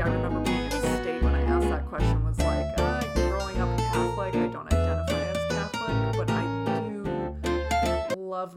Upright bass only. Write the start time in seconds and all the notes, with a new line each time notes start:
0.04 G#1
1.21 C#2
1.98 A1
2.38 D2
2.76 D2
3.15 C2
3.54 A#1
4.71 E2
5.88 A1
7.04 D2